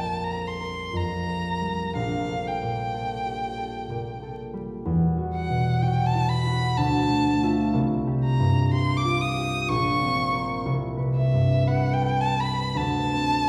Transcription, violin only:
0, 0, Header, 1, 2, 480
1, 0, Start_track
1, 0, Tempo, 991736
1, 950, Time_signature, 3, 2, 24, 8
1, 1435, Tempo, 953895
1, 3355, Tempo, 970874
1, 5275, Tempo, 1018676
1, 5755, Tempo, 1086957
1, 6235, Tempo, 1171875
1, 6526, End_track
2, 0, Start_track
2, 0, Title_t, "Violin"
2, 0, Program_c, 0, 40
2, 0, Note_on_c, 0, 81, 57
2, 113, Note_on_c, 0, 82, 52
2, 120, Note_off_c, 0, 81, 0
2, 225, Note_on_c, 0, 84, 55
2, 232, Note_off_c, 0, 82, 0
2, 467, Note_on_c, 0, 82, 60
2, 474, Note_off_c, 0, 84, 0
2, 945, Note_off_c, 0, 82, 0
2, 948, Note_on_c, 0, 77, 62
2, 1194, Note_on_c, 0, 79, 51
2, 1202, Note_off_c, 0, 77, 0
2, 2146, Note_off_c, 0, 79, 0
2, 2633, Note_on_c, 0, 78, 60
2, 2869, Note_on_c, 0, 79, 64
2, 2877, Note_off_c, 0, 78, 0
2, 2992, Note_on_c, 0, 81, 72
2, 2999, Note_off_c, 0, 79, 0
2, 3107, Note_on_c, 0, 83, 76
2, 3114, Note_off_c, 0, 81, 0
2, 3350, Note_on_c, 0, 81, 78
2, 3358, Note_off_c, 0, 83, 0
2, 3830, Note_off_c, 0, 81, 0
2, 4076, Note_on_c, 0, 82, 60
2, 4299, Note_off_c, 0, 82, 0
2, 4322, Note_on_c, 0, 84, 71
2, 4437, Note_on_c, 0, 86, 80
2, 4444, Note_off_c, 0, 84, 0
2, 4555, Note_on_c, 0, 87, 71
2, 4562, Note_off_c, 0, 86, 0
2, 4791, Note_on_c, 0, 85, 80
2, 4799, Note_off_c, 0, 87, 0
2, 5272, Note_off_c, 0, 85, 0
2, 5509, Note_on_c, 0, 76, 63
2, 5750, Note_on_c, 0, 78, 65
2, 5757, Note_off_c, 0, 76, 0
2, 5863, Note_on_c, 0, 79, 70
2, 5869, Note_off_c, 0, 78, 0
2, 5984, Note_on_c, 0, 81, 74
2, 5991, Note_off_c, 0, 79, 0
2, 6071, Note_on_c, 0, 83, 70
2, 6077, Note_off_c, 0, 81, 0
2, 6233, Note_on_c, 0, 81, 80
2, 6240, Note_off_c, 0, 83, 0
2, 6526, Note_off_c, 0, 81, 0
2, 6526, End_track
0, 0, End_of_file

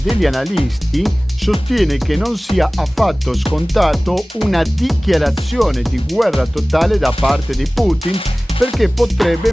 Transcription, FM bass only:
0, 0, Header, 1, 2, 480
1, 0, Start_track
1, 0, Tempo, 480000
1, 1056, Time_signature, 4, 2, 24, 8
1, 9509, End_track
2, 0, Start_track
2, 0, Title_t, "FM bass"
2, 0, Program_c, 0, 39
2, 0, Note_on_c, 0, 28, 87
2, 172, Note_off_c, 0, 28, 0
2, 220, Note_on_c, 0, 33, 100
2, 307, Note_off_c, 0, 33, 0
2, 575, Note_on_c, 0, 33, 94
2, 760, Note_off_c, 0, 33, 0
2, 814, Note_on_c, 0, 33, 95
2, 1000, Note_off_c, 0, 33, 0
2, 1055, Note_on_c, 0, 35, 98
2, 1373, Note_off_c, 0, 35, 0
2, 1420, Note_on_c, 0, 35, 92
2, 1507, Note_off_c, 0, 35, 0
2, 1775, Note_on_c, 0, 33, 87
2, 2092, Note_off_c, 0, 33, 0
2, 2141, Note_on_c, 0, 35, 99
2, 2228, Note_off_c, 0, 35, 0
2, 2496, Note_on_c, 0, 35, 99
2, 2680, Note_off_c, 0, 35, 0
2, 2735, Note_on_c, 0, 35, 95
2, 2920, Note_off_c, 0, 35, 0
2, 2975, Note_on_c, 0, 36, 95
2, 3293, Note_off_c, 0, 36, 0
2, 3342, Note_on_c, 0, 36, 92
2, 3428, Note_off_c, 0, 36, 0
2, 3695, Note_on_c, 0, 31, 89
2, 4013, Note_off_c, 0, 31, 0
2, 4062, Note_on_c, 0, 36, 100
2, 4148, Note_off_c, 0, 36, 0
2, 4416, Note_on_c, 0, 36, 97
2, 4601, Note_off_c, 0, 36, 0
2, 4655, Note_on_c, 0, 38, 94
2, 4840, Note_off_c, 0, 38, 0
2, 4896, Note_on_c, 0, 38, 96
2, 5213, Note_off_c, 0, 38, 0
2, 5261, Note_on_c, 0, 38, 93
2, 5348, Note_off_c, 0, 38, 0
2, 5615, Note_on_c, 0, 33, 88
2, 5932, Note_off_c, 0, 33, 0
2, 5980, Note_on_c, 0, 38, 102
2, 6067, Note_off_c, 0, 38, 0
2, 6335, Note_on_c, 0, 38, 97
2, 6520, Note_off_c, 0, 38, 0
2, 6575, Note_on_c, 0, 38, 93
2, 6760, Note_off_c, 0, 38, 0
2, 6815, Note_on_c, 0, 33, 98
2, 7132, Note_off_c, 0, 33, 0
2, 7181, Note_on_c, 0, 33, 93
2, 7268, Note_off_c, 0, 33, 0
2, 7535, Note_on_c, 0, 28, 87
2, 7853, Note_off_c, 0, 28, 0
2, 7900, Note_on_c, 0, 33, 99
2, 7988, Note_off_c, 0, 33, 0
2, 8255, Note_on_c, 0, 28, 92
2, 8440, Note_off_c, 0, 28, 0
2, 8495, Note_on_c, 0, 33, 97
2, 8590, Note_off_c, 0, 33, 0
2, 8734, Note_on_c, 0, 35, 99
2, 9052, Note_off_c, 0, 35, 0
2, 9101, Note_on_c, 0, 35, 91
2, 9188, Note_off_c, 0, 35, 0
2, 9456, Note_on_c, 0, 33, 87
2, 9509, Note_off_c, 0, 33, 0
2, 9509, End_track
0, 0, End_of_file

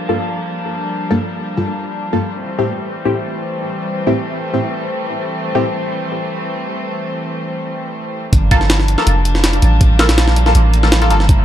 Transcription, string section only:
0, 0, Header, 1, 2, 480
1, 0, Start_track
1, 0, Tempo, 370370
1, 1194, Time_signature, 4, 2, 24, 8
1, 14829, End_track
2, 0, Start_track
2, 0, Title_t, "String section"
2, 0, Program_c, 0, 48
2, 0, Note_on_c, 0, 53, 75
2, 0, Note_on_c, 0, 55, 64
2, 0, Note_on_c, 0, 58, 65
2, 0, Note_on_c, 0, 62, 78
2, 3062, Note_off_c, 0, 58, 0
2, 3062, Note_off_c, 0, 62, 0
2, 3063, Note_off_c, 0, 53, 0
2, 3109, Note_on_c, 0, 60, 82
2, 3110, Note_on_c, 0, 52, 75
2, 3110, Note_on_c, 0, 57, 68
2, 10739, Note_off_c, 0, 60, 0
2, 10740, Note_off_c, 0, 52, 0
2, 10740, Note_off_c, 0, 57, 0
2, 10743, Note_off_c, 0, 55, 0
2, 10793, Note_on_c, 0, 53, 77
2, 10793, Note_on_c, 0, 55, 69
2, 10794, Note_on_c, 0, 58, 73
2, 10794, Note_on_c, 0, 62, 85
2, 14595, Note_off_c, 0, 62, 0
2, 14635, Note_on_c, 0, 64, 89
2, 14829, Note_off_c, 0, 53, 0
2, 14829, Note_off_c, 0, 55, 0
2, 14829, Note_off_c, 0, 58, 0
2, 14829, Note_off_c, 0, 64, 0
2, 14829, End_track
0, 0, End_of_file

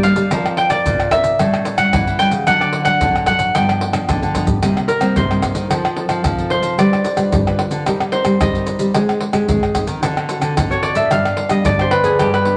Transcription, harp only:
0, 0, Header, 1, 2, 480
1, 0, Start_track
1, 0, Tempo, 539568
1, 284, Time_signature, 4, 2, 24, 8
1, 11181, End_track
2, 0, Start_track
2, 0, Title_t, "Harp"
2, 0, Program_c, 0, 46
2, 0, Note_on_c, 0, 74, 79
2, 0, Note_on_c, 0, 82, 78
2, 29, Note_on_c, 0, 77, 106
2, 329, Note_off_c, 0, 82, 0
2, 513, Note_on_c, 0, 79, 100
2, 567, Note_off_c, 0, 79, 0
2, 618, Note_off_c, 0, 74, 0
2, 622, Note_on_c, 0, 74, 96
2, 990, Note_on_c, 0, 76, 96
2, 1044, Note_off_c, 0, 77, 0
2, 1580, Note_on_c, 0, 78, 89
2, 1947, Note_on_c, 0, 79, 105
2, 2000, Note_off_c, 0, 78, 0
2, 2013, Note_off_c, 0, 79, 0
2, 2196, Note_on_c, 0, 78, 106
2, 2265, Note_off_c, 0, 74, 0
2, 2318, Note_on_c, 0, 74, 76
2, 2383, Note_off_c, 0, 74, 0
2, 2523, Note_off_c, 0, 76, 0
2, 2529, Note_off_c, 0, 78, 0
2, 2532, Note_on_c, 0, 78, 88
2, 2904, Note_off_c, 0, 78, 0
2, 2908, Note_on_c, 0, 78, 91
2, 3157, Note_on_c, 0, 79, 84
2, 3211, Note_off_c, 0, 78, 0
2, 4340, Note_on_c, 0, 70, 84
2, 4539, Note_off_c, 0, 79, 0
2, 4597, Note_on_c, 0, 72, 73
2, 5785, Note_off_c, 0, 72, 0
2, 5788, Note_on_c, 0, 72, 81
2, 6039, Note_on_c, 0, 74, 92
2, 6227, Note_off_c, 0, 70, 0
2, 7220, Note_off_c, 0, 72, 0
2, 7224, Note_on_c, 0, 72, 82
2, 7478, Note_on_c, 0, 75, 72
2, 7532, Note_off_c, 0, 74, 0
2, 8985, Note_off_c, 0, 72, 0
2, 9065, Note_off_c, 0, 75, 0
2, 9525, Note_on_c, 0, 73, 81
2, 9631, Note_on_c, 0, 74, 88
2, 9684, Note_off_c, 0, 73, 0
2, 9752, Note_on_c, 0, 76, 80
2, 9892, Note_on_c, 0, 77, 95
2, 9945, Note_off_c, 0, 76, 0
2, 10235, Note_on_c, 0, 75, 75
2, 10288, Note_off_c, 0, 74, 0
2, 10370, Note_on_c, 0, 74, 84
2, 10423, Note_off_c, 0, 75, 0
2, 10506, Note_on_c, 0, 72, 75
2, 10595, Note_on_c, 0, 71, 88
2, 10648, Note_off_c, 0, 72, 0
2, 10708, Note_on_c, 0, 68, 74
2, 10848, Note_on_c, 0, 67, 70
2, 10901, Note_off_c, 0, 68, 0
2, 10972, Note_off_c, 0, 71, 0
2, 10976, Note_on_c, 0, 71, 83
2, 11181, Note_off_c, 0, 67, 0
2, 11181, Note_off_c, 0, 71, 0
2, 11181, Note_off_c, 0, 74, 0
2, 11181, Note_off_c, 0, 77, 0
2, 11181, End_track
0, 0, End_of_file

